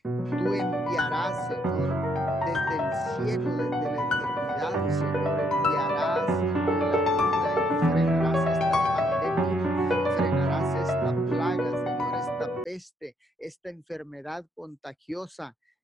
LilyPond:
\new Staff \with { instrumentName = "Grand piano" } { \time 6/8 \key b \minor \tempo 4. = 77 << { r4. r16 fis'''8 r8. | r4. r16 g'''8 r8. | r4. r16 fis'''8 r8. | r4. r16 e'''8 r8. |
r4. r16 d'''8 r8. | r4. r16 cis'''8 r8. | r4 r16 d''16 r4 r16 e''16 | r4. r16 b''8 r8. | } \\ { b,16 fis16 d'16 b'16 fis''16 d''16 b''8 b''16 d''16 fis''16 b'16 | fis,16 cis16 e'16 ais'16 g''16 e''16 ais''8 ais''16 e''16 g''16 ais'16 | b,16 fis16 d'16 b'16 fis''16 d''16 b''8 b''16 d''16 fis''16 b'16 | g,16 d16 d'16 b'16 e''16 d''16 b''8 b''16 d''16 e''16 b'16 |
fis,16 fis16 d'16 a'16 d''16 a'16 a''8 a''16 d''16 a'16 d'16 | e,16 e16 e'16 g'16 cis''16 e''16 g''8 g''16 e''16 cis''16 g'16 | fis,16 fis16 d'16 fis'16 b'8 fis,16 cis16 e'16 fis'16 ais'8 | b,16 fis16 d'16 fis'16 b'16 d''16 fis''8 fis''16 d''16 b'16 fis'16 | } >> }